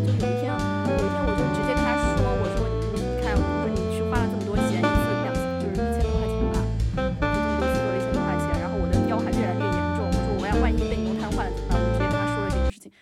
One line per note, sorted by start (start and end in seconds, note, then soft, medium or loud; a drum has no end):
0.00 0.18 G#2 medium
0.06 snare soft
0.19 0.57 A2 medium
0.19 0.49 B3 medium
0.19 ride medium
0.47 0.86 D4 loud
0.58 0.96 G2 medium
0.58 hi-hat pedal medium
0.58 ride medium
0.84 0.97 E3 medium
0.84 0.97 A3 medium
0.84 1.03 C#4 medium
0.84 0.97 D4 medium
0.84 0.98 G4 medium
0.84 ride soft
0.97 1.36 F#2 medium
0.97 ride medium
1.02 1.26 D4 medium
1.23 2.21 D4 loud
1.23 kick soft
1.36 1.61 E2 medium
1.36 1.61 D3 medium
1.36 1.61 G3 medium
1.36 1.61 C#4 medium
1.36 1.62 F#4 medium
1.36 ride medium
1.62 muted upright bass stroke soft
1.62 ride soft
1.76 2.15 D2 medium
1.76 snare soft
1.76 hi-hat pedal soft
1.76 ride medium
2.03 2.54 E3 medium
2.03 2.55 A3 medium
2.03 2.54 D4 medium
2.03 2.55 G4 medium
2.03 kick medium
2.03 ride soft
2.16 2.40 G1 medium
2.16 2.61 G3 medium
2.16 ride medium
2.41 muted upright bass stroke soft
2.41 snare soft
2.55 2.94 A1 medium
2.55 ride medium
2.60 2.93 A3 medium
2.82 ride soft
2.93 3.34 B1 medium
2.93 3.02 A3 medium
2.93 hi-hat pedal medium
2.93 ride medium
3.01 3.41 B3 medium
3.22 snare soft
3.22 ride soft
3.35 3.73 E2 medium
3.35 3.76 E3 medium
3.35 3.76 A3 medium
3.35 3.77 D4 medium
3.35 3.77 G4 medium
3.35 ride medium
3.40 3.66 D4 medium
3.64 4.56 A3 medium
3.74 4.14 F2 medium
3.74 ride medium
4.14 4.53 G2 medium
4.14 4.39 G3 medium
4.14 4.39 C4 soft
4.14 4.39 F4 soft
4.14 4.39 A4 medium
4.14 hi-hat pedal medium
4.14 ride medium
4.41 ride soft
4.54 4.93 A2 medium
4.54 4.79 G3 medium
4.54 4.79 C4 medium
4.54 4.68 C4 medium
4.54 4.79 F4 medium
4.54 4.79 A4 medium
4.54 snare soft
4.68 snare medium
4.82 5.25 D4 loud
4.82 snare medium
4.94 5.33 A#2 medium
4.94 5.18 G3 medium
4.94 5.18 C4 medium
4.94 5.19 F4 medium
4.94 5.19 A4 medium
4.94 kick medium
4.94 crash medium
5.24 5.62 C4 medium
5.35 5.73 F2 medium
5.35 hi-hat pedal medium
5.35 ride medium
5.60 5.73 G3 medium
5.60 5.73 C4 medium
5.60 5.73 F4 medium
5.60 5.74 G4 medium
5.60 ride soft
5.75 6.13 D2 medium
5.75 6.00 A#3 medium
5.75 ride soft
6.00 6.77 A3 medium
6.00 kick medium
6.00 crash medium
6.14 6.53 A#1 medium
6.40 6.53 G3 medium
6.40 6.53 C4 medium
6.40 6.53 F4 medium
6.40 6.54 A4 medium
6.40 kick soft
6.54 6.93 A1 medium
6.54 hi-hat pedal medium
6.54 ride medium
6.80 kick medium
6.80 ride medium
6.93 7.07 C2 medium
6.93 7.08 C4 medium
7.07 7.19 A#1 soft
7.20 7.32 A1 medium
7.20 7.58 D4 medium
7.33 7.72 D2 medium
7.33 ride medium
7.47 snare soft
7.60 8.17 C4 loud
7.60 snare soft
7.60 ride soft
7.73 8.11 A#1 medium
7.73 8.12 G3 medium
7.73 8.12 C4 soft
7.73 8.12 F4 soft
7.73 8.12 A4 medium
7.73 hi-hat pedal medium
7.73 ride medium
8.00 ride soft
8.12 8.51 D#2 medium
8.12 8.36 G3 medium
8.12 8.36 C4 medium
8.12 8.36 F4 medium
8.12 8.37 A4 medium
8.12 ride medium
8.16 8.57 D4 medium
8.39 ride soft
8.52 8.91 F2 medium
8.52 ride medium
8.56 8.94 C4 medium
8.78 kick soft
8.92 9.31 G2 medium
8.92 9.31 F3 medium
8.92 9.31 A#3 medium
8.92 9.31 C4 medium
8.92 9.31 D#4 medium
8.92 9.32 G4 medium
8.92 hi-hat pedal medium
8.92 ride medium
9.19 ride soft
9.32 9.70 A2 medium
9.32 9.55 G3 medium
9.32 9.56 C4 medium
9.32 9.56 F4 medium
9.32 9.56 A4 medium
9.32 hi-hat pedal medium
9.32 ride medium
9.36 9.58 C4 medium
9.60 10.01 D4 medium
9.71 10.10 F2 medium
9.71 ride medium
9.99 10.38 C4 medium
10.12 10.35 A#1 medium
10.12 10.50 G3 medium
10.12 10.50 C4 soft
10.12 10.50 F4 soft
10.12 10.50 A4 medium
10.12 hi-hat pedal medium
10.12 ride medium
10.37 muted upright bass stroke soft
10.37 snare medium
10.51 10.75 C2 medium
10.51 10.74 A#3 medium
10.51 10.65 A#3 medium
10.51 10.75 D#4 medium
10.51 10.75 A4 medium
10.51 10.75 C5 medium
10.51 snare soft
10.51 ride medium
10.77 11.24 A3 medium
10.77 muted upright bass stroke soft
10.77 kick medium
10.77 crash medium
10.90 11.29 D2 medium
11.04 snare soft
11.18 snare soft
11.30 11.69 G1 medium
11.30 11.70 D4 soft
11.30 11.70 G4 medium
11.30 11.69 A4 medium
11.30 11.70 A#4 medium
11.30 hi-hat pedal medium
11.30 ride medium
11.57 ride soft
11.70 12.09 A1 medium
11.70 11.94 G3 medium
11.70 11.94 C4 medium
11.70 11.94 F4 medium
11.70 11.94 A4 medium
11.70 ride medium
11.74 11.96 C4 medium
12.00 12.11 D4 loud
12.10 12.48 A#1 medium
12.10 12.54 D4 loud
12.10 ride medium
12.49 12.70 C2 medium
12.49 12.70 C4 medium
12.49 hi-hat pedal medium
12.49 ride medium
12.63 snare soft